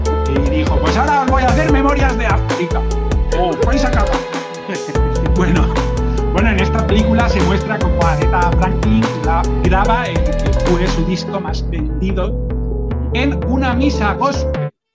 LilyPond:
<<
  \new Staff \with { instrumentName = "Grand piano" } { \time 4/4 \key a \minor \tempo 4 = 147 a'8. b'16 c''8. b'16 a'4 c''4 | a'8 b'8 a'4 b'8 a'8 gis'8 r8 | b'8. c''16 d''8. c''16 b'4. gis'8 | a'8 b'8 a'4 b'8 a'8 gis'8 r8 |
a'8. b'16 c''8. b'16 a'4 c''4 | a'8 b'8 a'4 b'8 a'8 gis'8 r8 | b'8. c''16 d''8. c''16 b'4. gis'8 | a'8 b'8 a'4 b'8 a'8 gis'8 r8 |
a'8. b'16 c''8. b'16 a'4 c''4 | }
  \new Staff \with { instrumentName = "String section" } { \time 4/4 \key a \minor << { c''1 | a'1 | gis'1 | a'1 |
c''1 | a'1 | gis'1 | a'1 |
c''1 | } \\ { <f d'>1 | <e b>1~ | <e b>1~ | <e b>1 |
<f d'>1 | <e b>1~ | <e b>1 | <e b>1 |
<f d'>1 | } >> }
  \new Staff \with { instrumentName = "Clean electric guitar" } { \clef bass \time 4/4 \key a \minor r1 | r1 | r1 | b,8 e8 b,8 a8 b,8 b8 b,8 b'8 |
d8 f8 d8 a8 d8 c'8 d8 d'8 | b,8 e8 b,8 a8 b,8 b8 b,8 b'8 | e,8 b,8 e,8 e8 e,8 gis8 e,8 b8 | b,8 e8 b,8 a8 b,8 b8 b,8 b'8 |
d8 f8 d8 a8 d8 c'8 d8 d'8 | }
  \new Staff \with { instrumentName = "808-style bass" } { \clef bass \time 4/4 \key a \minor d,8. d,8 e,16 d,4 r8 d,8 d8 | a,,8. a,,8. a,8 r8 a,,4 e,,8~ | e,,16 r8 e,,8. e,,8 r2 | a,,8. a,,8. a,,4 a,,4 d,8~ |
d,8. d,8 e,16 d,4 r8 d,8 d8 | a,,8. a,,8. a,8 r8 a,,4 e,,8~ | e,,16 r8 e,,8. e,,4. r4 | a,,8. a,,8. a,,4 a,,4 d,8~ |
d,8. d,8 e,16 d,4 r8 d,8 d8 | }
  \new DrumStaff \with { instrumentName = "Drums" } \drummode { \time 4/4 hh8 hh16 bd16 hh8 <hh bd>8 <hc hh sn>8 hh8 <hh bd>8 <hho bd>8 | <hh bd>8 hh16 bd16 hh8 <hh bd>8 <hc hh sn>8 hh8 hh8 <hh bd>8 | hh8 hh16 <hh bd>16 \tuplet 3/2 { hh16 hh16 hh16 <hh bd>16 hh16 hh16 } <hc hh sn>8 <hc hh sn>8 hh8 hho8 | <hh bd>8 hh16 bd16 hh8 <hh bd>8 <hc hh sn>8 hh8 hh8 <hh bd>8 |
hh8 hh16 bd16 hh8 <hh bd>8 <hc hh sn>8 hh8 <hh bd>8 <hho bd>8 | <hh bd>8 hh16 bd16 hh8 <hh bd>8 <hc hh sn>8 hh8 hh8 <hh bd>8 | hh8 hh16 <hh bd>16 \tuplet 3/2 { hh16 hh16 hh16 <hh bd>16 hh16 hh16 } <hc hh sn>8 <hc hh sn>8 r4 | r4 r4 r4 r4 |
r4 r4 r4 r4 | }
>>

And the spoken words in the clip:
y dijo, pues ahora os voy a hacer Memorias de África. Uf, vais a cagar. bueno, bueno, en esta película se muestra cómo Aretha Franklin gra- graba el que fue su disco más vendido en una misa gospel.